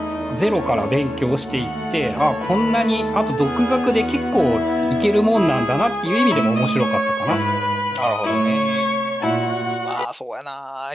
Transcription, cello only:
0, 0, Header, 1, 2, 480
1, 0, Start_track
1, 0, Key_signature, 4, "major"
1, 0, Tempo, 487013
1, 1435, Time_signature, 4, 2, 24, 8
1, 9907, End_track
2, 0, Start_track
2, 0, Title_t, "Cello"
2, 0, Program_c, 0, 42
2, 0, Note_on_c, 0, 40, 36
2, 410, Note_off_c, 0, 40, 0
2, 468, Note_on_c, 0, 40, 43
2, 895, Note_off_c, 0, 40, 0
2, 952, Note_on_c, 0, 40, 42
2, 1378, Note_off_c, 0, 40, 0
2, 1438, Note_on_c, 0, 39, 43
2, 1862, Note_off_c, 0, 39, 0
2, 1912, Note_on_c, 0, 39, 41
2, 2338, Note_off_c, 0, 39, 0
2, 2403, Note_on_c, 0, 39, 46
2, 2820, Note_off_c, 0, 39, 0
2, 2871, Note_on_c, 0, 39, 45
2, 3296, Note_off_c, 0, 39, 0
2, 3359, Note_on_c, 0, 40, 51
2, 3782, Note_off_c, 0, 40, 0
2, 3834, Note_on_c, 0, 40, 49
2, 4259, Note_off_c, 0, 40, 0
2, 4312, Note_on_c, 0, 40, 50
2, 4736, Note_off_c, 0, 40, 0
2, 4792, Note_on_c, 0, 40, 51
2, 5212, Note_off_c, 0, 40, 0
2, 5264, Note_on_c, 0, 37, 57
2, 5664, Note_off_c, 0, 37, 0
2, 6224, Note_on_c, 0, 45, 67
2, 6621, Note_off_c, 0, 45, 0
2, 7174, Note_on_c, 0, 44, 67
2, 7576, Note_off_c, 0, 44, 0
2, 8142, Note_on_c, 0, 45, 70
2, 8540, Note_off_c, 0, 45, 0
2, 9098, Note_on_c, 0, 46, 67
2, 9501, Note_off_c, 0, 46, 0
2, 9907, End_track
0, 0, End_of_file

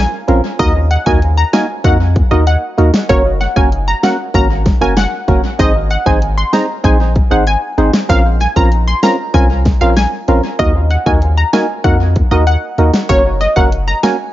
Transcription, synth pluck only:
0, 0, Header, 1, 2, 480
1, 0, Start_track
1, 0, Tempo, 625000
1, 457, Time_signature, 4, 2, 24, 8
1, 11002, End_track
2, 0, Start_track
2, 0, Title_t, "Synth pluck"
2, 0, Program_c, 0, 84
2, 0, Note_on_c, 0, 80, 86
2, 316, Note_off_c, 0, 80, 0
2, 455, Note_on_c, 0, 75, 110
2, 556, Note_off_c, 0, 75, 0
2, 697, Note_on_c, 0, 78, 79
2, 797, Note_off_c, 0, 78, 0
2, 815, Note_on_c, 0, 80, 82
2, 916, Note_off_c, 0, 80, 0
2, 1056, Note_on_c, 0, 82, 80
2, 1157, Note_off_c, 0, 82, 0
2, 1176, Note_on_c, 0, 80, 82
2, 1277, Note_off_c, 0, 80, 0
2, 1417, Note_on_c, 0, 78, 88
2, 1517, Note_off_c, 0, 78, 0
2, 1774, Note_on_c, 0, 75, 75
2, 1876, Note_off_c, 0, 75, 0
2, 1897, Note_on_c, 0, 78, 84
2, 2235, Note_off_c, 0, 78, 0
2, 2375, Note_on_c, 0, 73, 101
2, 2476, Note_off_c, 0, 73, 0
2, 2616, Note_on_c, 0, 78, 76
2, 2717, Note_off_c, 0, 78, 0
2, 2736, Note_on_c, 0, 80, 81
2, 2837, Note_off_c, 0, 80, 0
2, 2978, Note_on_c, 0, 82, 81
2, 3078, Note_off_c, 0, 82, 0
2, 3099, Note_on_c, 0, 78, 82
2, 3199, Note_off_c, 0, 78, 0
2, 3340, Note_on_c, 0, 82, 92
2, 3439, Note_off_c, 0, 82, 0
2, 3698, Note_on_c, 0, 80, 78
2, 3798, Note_off_c, 0, 80, 0
2, 3819, Note_on_c, 0, 78, 85
2, 4157, Note_off_c, 0, 78, 0
2, 4298, Note_on_c, 0, 75, 102
2, 4398, Note_off_c, 0, 75, 0
2, 4536, Note_on_c, 0, 78, 79
2, 4637, Note_off_c, 0, 78, 0
2, 4655, Note_on_c, 0, 80, 78
2, 4757, Note_off_c, 0, 80, 0
2, 4896, Note_on_c, 0, 84, 80
2, 4997, Note_off_c, 0, 84, 0
2, 5017, Note_on_c, 0, 82, 81
2, 5117, Note_off_c, 0, 82, 0
2, 5257, Note_on_c, 0, 80, 91
2, 5357, Note_off_c, 0, 80, 0
2, 5616, Note_on_c, 0, 78, 75
2, 5717, Note_off_c, 0, 78, 0
2, 5738, Note_on_c, 0, 80, 84
2, 6076, Note_off_c, 0, 80, 0
2, 6218, Note_on_c, 0, 77, 106
2, 6318, Note_off_c, 0, 77, 0
2, 6457, Note_on_c, 0, 80, 78
2, 6558, Note_off_c, 0, 80, 0
2, 6578, Note_on_c, 0, 82, 81
2, 6678, Note_off_c, 0, 82, 0
2, 6816, Note_on_c, 0, 84, 74
2, 6917, Note_off_c, 0, 84, 0
2, 6935, Note_on_c, 0, 82, 83
2, 7037, Note_off_c, 0, 82, 0
2, 7174, Note_on_c, 0, 80, 89
2, 7276, Note_off_c, 0, 80, 0
2, 7534, Note_on_c, 0, 77, 78
2, 7636, Note_off_c, 0, 77, 0
2, 7654, Note_on_c, 0, 80, 88
2, 7994, Note_off_c, 0, 80, 0
2, 8133, Note_on_c, 0, 75, 107
2, 8235, Note_off_c, 0, 75, 0
2, 8376, Note_on_c, 0, 78, 76
2, 8477, Note_off_c, 0, 78, 0
2, 8496, Note_on_c, 0, 80, 83
2, 8597, Note_off_c, 0, 80, 0
2, 8736, Note_on_c, 0, 82, 79
2, 8837, Note_off_c, 0, 82, 0
2, 8856, Note_on_c, 0, 80, 86
2, 8957, Note_off_c, 0, 80, 0
2, 9095, Note_on_c, 0, 78, 89
2, 9196, Note_off_c, 0, 78, 0
2, 9456, Note_on_c, 0, 75, 78
2, 9557, Note_off_c, 0, 75, 0
2, 9576, Note_on_c, 0, 78, 86
2, 9915, Note_off_c, 0, 78, 0
2, 10054, Note_on_c, 0, 73, 102
2, 10156, Note_off_c, 0, 73, 0
2, 10296, Note_on_c, 0, 75, 79
2, 10397, Note_off_c, 0, 75, 0
2, 10414, Note_on_c, 0, 78, 80
2, 10516, Note_off_c, 0, 78, 0
2, 10657, Note_on_c, 0, 82, 78
2, 10757, Note_off_c, 0, 82, 0
2, 10777, Note_on_c, 0, 80, 79
2, 10877, Note_off_c, 0, 80, 0
2, 11002, End_track
0, 0, End_of_file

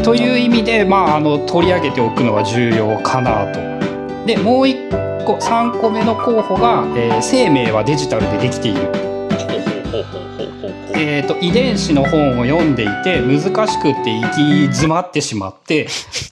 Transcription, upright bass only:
0, 0, Header, 1, 2, 480
1, 0, Start_track
1, 0, Key_signature, 1, "major"
1, 0, Tempo, 548948
1, 1417, Time_signature, 3, 2, 24, 8
1, 13003, End_track
2, 0, Start_track
2, 0, Title_t, "Upright bass"
2, 0, Program_c, 0, 32
2, 0, Note_on_c, 0, 38, 89
2, 359, Note_off_c, 0, 38, 0
2, 454, Note_on_c, 0, 35, 82
2, 863, Note_off_c, 0, 35, 0
2, 931, Note_on_c, 0, 33, 74
2, 1341, Note_off_c, 0, 33, 0
2, 1413, Note_on_c, 0, 31, 84
2, 2570, Note_off_c, 0, 31, 0
2, 2854, Note_on_c, 0, 38, 80
2, 4010, Note_off_c, 0, 38, 0
2, 4292, Note_on_c, 0, 31, 89
2, 5448, Note_off_c, 0, 31, 0
2, 5734, Note_on_c, 0, 38, 91
2, 6119, Note_off_c, 0, 38, 0
2, 6211, Note_on_c, 0, 35, 78
2, 6619, Note_off_c, 0, 35, 0
2, 6696, Note_on_c, 0, 33, 82
2, 7102, Note_off_c, 0, 33, 0
2, 7174, Note_on_c, 0, 31, 97
2, 8328, Note_off_c, 0, 31, 0
2, 8613, Note_on_c, 0, 31, 81
2, 9768, Note_off_c, 0, 31, 0
2, 10052, Note_on_c, 0, 36, 85
2, 11208, Note_off_c, 0, 36, 0
2, 11491, Note_on_c, 0, 38, 84
2, 11876, Note_off_c, 0, 38, 0
2, 11971, Note_on_c, 0, 35, 77
2, 12379, Note_off_c, 0, 35, 0
2, 12448, Note_on_c, 0, 33, 78
2, 12858, Note_off_c, 0, 33, 0
2, 12930, Note_on_c, 0, 31, 82
2, 13003, Note_off_c, 0, 31, 0
2, 13003, End_track
0, 0, End_of_file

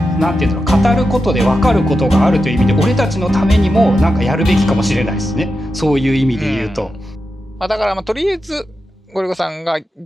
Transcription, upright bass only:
0, 0, Header, 1, 2, 480
1, 0, Start_track
1, 0, Key_signature, -4, "major"
1, 0, Tempo, 472069
1, 689, Time_signature, 4, 2, 24, 8
1, 9644, End_track
2, 0, Start_track
2, 0, Title_t, "Upright bass"
2, 0, Program_c, 0, 32
2, 0, Note_on_c, 0, 39, 96
2, 647, Note_off_c, 0, 39, 0
2, 690, Note_on_c, 0, 32, 87
2, 1607, Note_off_c, 0, 32, 0
2, 1656, Note_on_c, 0, 39, 87
2, 2098, Note_off_c, 0, 39, 0
2, 2131, Note_on_c, 0, 39, 86
2, 2352, Note_off_c, 0, 39, 0
2, 2614, Note_on_c, 0, 32, 88
2, 3529, Note_off_c, 0, 32, 0
2, 3564, Note_on_c, 0, 39, 86
2, 4011, Note_off_c, 0, 39, 0
2, 4047, Note_on_c, 0, 39, 81
2, 4270, Note_off_c, 0, 39, 0
2, 4526, Note_on_c, 0, 32, 79
2, 8923, Note_off_c, 0, 32, 0
2, 9644, End_track
0, 0, End_of_file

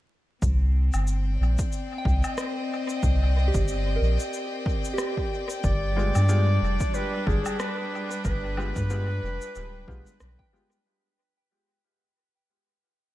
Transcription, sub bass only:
0, 0, Header, 1, 2, 480
1, 0, Start_track
1, 0, Key_signature, -3, "minor"
1, 0, Tempo, 652174
1, 311, Time_signature, 4, 2, 24, 8
1, 9678, End_track
2, 0, Start_track
2, 0, Title_t, "Sub bass"
2, 0, Program_c, 0, 38
2, 310, Note_on_c, 0, 36, 94
2, 662, Note_off_c, 0, 36, 0
2, 690, Note_on_c, 0, 31, 81
2, 1012, Note_off_c, 0, 31, 0
2, 1033, Note_on_c, 0, 34, 95
2, 1154, Note_off_c, 0, 34, 0
2, 1512, Note_on_c, 0, 36, 87
2, 1633, Note_off_c, 0, 36, 0
2, 2231, Note_on_c, 0, 36, 96
2, 2583, Note_off_c, 0, 36, 0
2, 2610, Note_on_c, 0, 31, 83
2, 2931, Note_off_c, 0, 31, 0
2, 2952, Note_on_c, 0, 34, 95
2, 3074, Note_off_c, 0, 34, 0
2, 4150, Note_on_c, 0, 31, 96
2, 4503, Note_off_c, 0, 31, 0
2, 4529, Note_on_c, 0, 43, 82
2, 4851, Note_off_c, 0, 43, 0
2, 4870, Note_on_c, 0, 29, 96
2, 4993, Note_off_c, 0, 29, 0
2, 5351, Note_on_c, 0, 31, 92
2, 5473, Note_off_c, 0, 31, 0
2, 6071, Note_on_c, 0, 31, 95
2, 6423, Note_off_c, 0, 31, 0
2, 6449, Note_on_c, 0, 43, 84
2, 6771, Note_off_c, 0, 43, 0
2, 6791, Note_on_c, 0, 29, 98
2, 6913, Note_off_c, 0, 29, 0
2, 7033, Note_on_c, 0, 26, 96
2, 7247, Note_off_c, 0, 26, 0
2, 7272, Note_on_c, 0, 35, 93
2, 7393, Note_off_c, 0, 35, 0
2, 7513, Note_on_c, 0, 35, 94
2, 7634, Note_off_c, 0, 35, 0
2, 9678, End_track
0, 0, End_of_file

